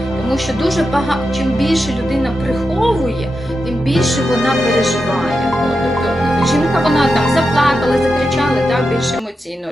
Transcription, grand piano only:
Already playing: C2 C4 E4 C5
0.09 G2
0.57 E4 C5
1.04 C4
1.53 G2
2.01 E4 C5
2.50 E4 C5
2.98 C4
3.49 E4 C5
3.95 F2
4.18 C3
4.42 C4
4.64 G#4
4.88 C5
5.08 G#4
5.30 G#5
5.53 C6
5.74 G#5
5.97 C6
6.20 G#5
6.42 C6
6.64 G#5
6.86 C6
7.06 G#5
7.25 C6
7.47 G#5
7.69 C5
7.90 G#4
8.11 C4
8.31 C3
8.54 C4
8.76 C3
8.96 C4

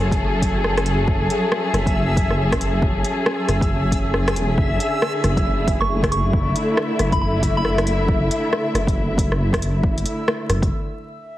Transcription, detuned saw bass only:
0.00 F#1
1.08 F#1
1.73 F#1
2.82 F#1
3.48 F#1
3.92 F#1
4.36 E1
4.58 F#1
5.24 F#1
6.33 F#1
6.99 F#1
8.08 F#1
8.74 F#1
9.83 F#1
10.49 F#1

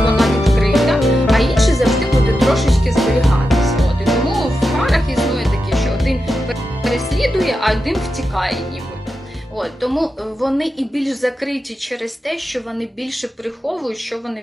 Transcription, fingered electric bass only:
0.05 D2
0.46 A1
0.75 A#1
1.02 B1
1.30 C2
1.57 A#1
2.12 C2
2.39 C2
2.68 E2
2.96 muted fingered electric bass stroke
3.09 C2
3.24 C3
3.51 A#1
3.79 F2
4.06 A#1
4.48 C2
4.89 D2
5.18 D2
5.45 G#1
5.72 A1
6.00 E2
6.29 A1
6.70 C2
7.11 A1
7.67 C2
7.82 E1
7.95 F1
8.23 C2
8.52 F1
8.94 G1
9.35 A1
9.63 A1
9.91 B1
10.18 C2
10.46 G1
10.75 D2
11.16 E2
11.58 C2
12.00 E2
12.14 B1

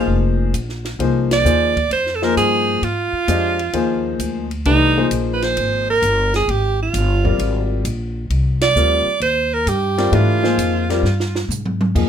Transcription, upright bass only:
0.08 F1
0.54 A#1
0.99 C2
1.45 D#2
1.91 F2
2.36 G2
2.82 G#2
3.13 muted upright bass stroke
3.28 F2
3.73 D#2
4.19 D2
4.65 C2
5.11 A#1
5.57 G#1
6.02 G1
6.48 G#1
6.93 G1
7.39 G#1
7.85 A#1
8.30 C2
8.75 D2
9.07 muted upright bass stroke
9.20 D#2
9.66 G2
10.12 G#2
10.58 F2
11.03 G2
11.49 G#2
11.95 F2

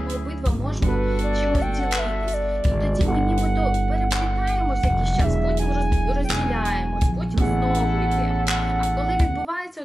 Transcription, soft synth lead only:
0.87 B4
1.23 D5
1.61 G5
1.79 F#5
1.98 E5
2.33 D5
3.07 F#5
4.14 F#5
5.24 E5
5.60 G#5
6.24 G5
6.32 G#5
7.40 F#5
8.49 F#5

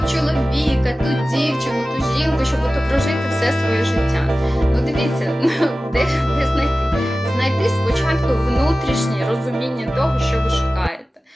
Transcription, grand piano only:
0.02 E4 G4 A#4 D5
0.35 E4 G4 A#4 D5
0.66 E4 G4 A#4 C5
0.99 E4 G4 A#4 D5
1.32 E4 G4 A#4 D5
1.65 E4 G4 A#4 C5
2.00 E4 G4 A#4 D5
2.31 E4 G4 A#4 D5
2.64 E4 G4 A#4 D5
2.97 E4 G4 A#4 D5
3.30 E4 G4 A#4 D5
3.63 E4 G4 A#4 D5
3.95 E4 G4 A#4 D5
4.28 E4 G4 A#4 D5
4.60 E4 G4 A#4 D5
4.95 E4 G4 A#4 D5
5.27 E4 G4 A#4 D5
5.59 E4 G4 A#4 D5
5.94 E4 G4 A#4 D5
6.27 E4 G4 A#4 D5
6.61 E4 G4 A#4 D5
6.92 E4 G4 A#4 D5
7.24 E4 G4 A#4 C5
7.57 E4 G4 A#4 E5
7.90 E4 G4 A#4 D5
8.22 E4 G4 A#4 D5
8.54 E4 G4 A#4 D5
8.87 E4 G4 A#4 D5
9.20 E4 G4 A#4 D5
9.52 E4 G4 A#4 D5
9.86 E4 G4 A#4 D5
10.19 E4 G4 A#4 D5
10.51 E4 G4 A#4 D5
10.84 E4 G4 A#4

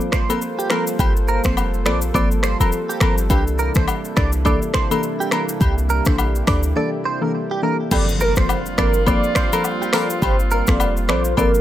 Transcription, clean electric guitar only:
0.13 C5
0.30 A#4
0.59 G4
0.71 A#4
1.00 G4
1.28 A#4
1.45 C5
1.86 D5
2.15 D5
2.44 C5
2.61 A#4
2.89 G4
3.01 A#4
3.30 G4
3.59 A#4
3.76 C5
4.17 D5
4.46 D5
4.74 C5
4.91 A#4
5.20 G4
5.32 A#4
5.61 G4
5.90 A#4
6.07 C5
6.48 D5
6.77 D5
7.05 C5
7.22 A#4
7.51 G4
7.63 A#4
7.92 G4
8.21 A#4
8.38 C5
8.79 D5
9.07 D5
9.36 C5
9.53 A#4
9.82 G4
9.94 A#4
10.23 G4
10.52 A#4
10.68 C5
11.09 D5
11.38 D5

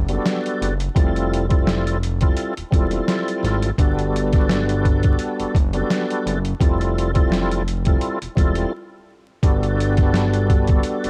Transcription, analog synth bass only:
Already playing: F#1
0.62 F#1
0.96 F1
2.57 E1
2.73 E1
3.44 G#1
3.79 G1
5.40 F#1
5.55 F#1
6.26 F#1
6.61 F1
8.22 E1
8.37 E1
9.43 G1
11.04 F#1

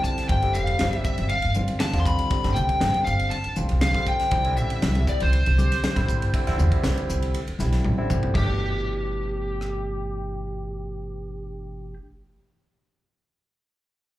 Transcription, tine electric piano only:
Already playing: D3 G3 C4 E4
0.30 D3 G3 C4 F4
0.43 D3 G3 C4 G4
1.55 D3 G3 C4 F4
1.93 D3 G3 C4 F4
2.30 D3 G3 C4 G4
2.44 D3 G3 C4 D4
3.56 D3 G3 C4 F4
3.94 D3 G3 C4 F4
4.31 D3 G3 C4 E4
4.45 D3 G3 C4 E4
5.58 D3 G3 C4 G4
5.96 D3 G3 C4 E4
6.34 D3 G3 C4 E4
6.47 D3 G3 C4 E4
7.60 D3 G3 C4 E4
7.98 D3 G3 C4 E4
8.33 B2 E3 A3
8.38 D4

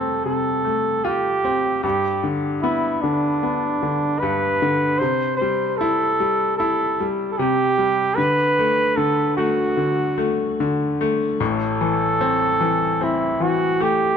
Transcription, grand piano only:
Already playing: F2 C3 A3 C4
0.25 C3
0.65 A3
1.05 F4
1.44 C4
1.83 G2
2.24 D3
2.63 B3
3.04 D3
3.43 B3
3.83 D3
4.23 G2
4.62 D3
5.01 C3
5.41 G3
5.81 E4
6.20 G3
6.60 E4
7.00 G3
7.39 C3
7.78 G3
8.18 D3
8.59 A3
8.97 D3
9.38 A3
9.77 D3
10.18 A3
10.60 D3
11.01 A3
11.40 A1 A2
11.81 E3
12.21 C4
12.61 E3
13.01 C4
13.40 E3
13.80 A3

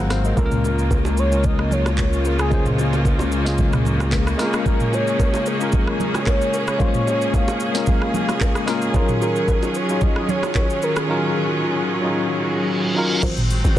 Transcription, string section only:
Already playing: F#3 G#3 C4
0.37 C#3 A#3 F4
4.39 C#4 G#4
8.94 D#3 F#3 C#4 F4
13.23 F#3 G#3 C4

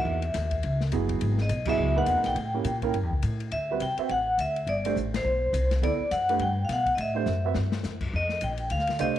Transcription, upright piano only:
Already playing: E3 A#3 D#4 F#4
0.93 F#3 B3 E4 G#4
1.67 F#3 B3 E4 G#4
1.96 A#2 D#4 G#4 B4
2.54 A#3 C#4 E4 G4
2.83 A#3 C#4 E4 A#4
3.71 G3 C4 F#4 B4
3.99 C4 F#4 B4 E5
4.86 A3 D4 G4 C5
5.83 B3 E4 A4 D5
6.29 A3 D4 G4 B4
7.15 A3 D4 G4 C5
7.45 C4 F#4 B4 E5
8.99 A3 D4 G4 C5

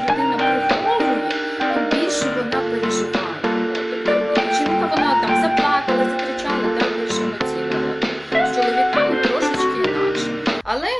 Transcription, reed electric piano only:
0.08 D4 D#4 A#4
0.99 D4 D#4 A#4
1.60 G5
1.70 F5
1.76 D4 D#4 A#4
1.91 D#5
2.07 D5
2.52 A#3 F4 A4
3.43 A#3 F4 A4
4.20 A#3 F4 A4
4.97 A3 A#3 F4
5.88 A#3 F4 C5
6.64 A#3 F4 A4
7.40 C4 F#4 A4
8.32 C4 F#4 A4
9.09 C4 F#4 A4
9.84 D4 D#4 A#4

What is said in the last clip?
людина приховує, тим більше вона переживає. От, тобто жінка вона там заплакала, закричала, да, більш емоційно реагує. З чоловіками трошечки інакше. Але